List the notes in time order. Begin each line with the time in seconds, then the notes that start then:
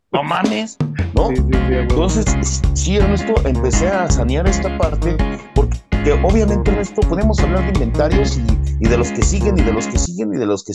0.44 snare
0.80 mid tom
0.99 floor tom
1.17 C#3, kick, closed hi-hat
1.35 C#2, closed hi-hat
1.53 C2 F3 G#3 C#4 F4, kick, closed hi-hat
1.72 G#3 C#4 F4
1.90 A#1, kick, cross-stick, closed hi-hat
2.09 D#3, closed hi-hat
2.27 C2 C#3 G#3 C#4 F4, kick, closed hi-hat
2.45 closed hi-hat
2.64 C#2, kick, closed hi-hat
2.82 closed hi-hat
3.00 D#2 G#3 C#4 F4, kick, closed hi-hat
3.18 G#3 C#4 F4, closed hi-hat
3.37 C#2, kick, cross-stick, closed hi-hat
3.55 A#2, closed hi-hat
3.73 G#2 G#3 C#4 F4, kick, closed hi-hat
3.92 G#3 C#4 F4, closed hi-hat
4.10 C#2 C#3, kick, closed hi-hat
4.29 closed hi-hat
4.46 F3 G#3 C#4 F4, kick, cross-stick, closed hi-hat
4.64 G#3 C#4 F4, closed hi-hat
4.83 G#1, kick, cross-stick, closed hi-hat
5.02 D#3, closed hi-hat
5.19 C#3 G#3 C#4 F4, kick, closed hi-hat
5.56 A#1, kick, closed hi-hat
5.74 closed hi-hat
5.92 G#1 G#3 C#4 F4, kick, closed hi-hat
6.11 C2 G#3 C#4 F4
6.29 C#2, kick, cross-stick, closed hi-hat
6.48 A#2, closed hi-hat
6.66 G#2 G#3 C#4 F4, kick, closed hi-hat
6.86 closed hi-hat
7.02 C#3, kick, closed hi-hat
7.21 C#2, closed hi-hat
7.38 C2 F3 G#3 C#4 F4, kick, cross-stick, closed hi-hat
7.56 G#3 C#4 F4, closed hi-hat
7.75 A#1, kick, cross-stick, closed hi-hat
7.94 D#3, closed hi-hat
8.11 C2 C#3 G#3 C#4 F4, kick, closed hi-hat
8.49 C#2, kick, closed hi-hat
8.67 closed hi-hat
8.85 D#2 G#3 C#4 F4, kick, closed hi-hat
9.03 G#3 C#4 F4, closed hi-hat
9.22 C#2, kick, cross-stick, closed hi-hat
9.41 A#2, closed hi-hat
9.59 G#2 G#3 C#4 F4, kick, closed hi-hat
9.77 G#3 C#4 F4
9.95 C#2 C#3, kick, closed hi-hat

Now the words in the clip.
no mames, sí, ¿no? sí, sí, huevo. Entonces, sí, Ernesto, empecé a sanear esta parte porque que obviamente, Ernesto, podemos hablar de inventarios y, y de los que siguen y de los que siguen y de los que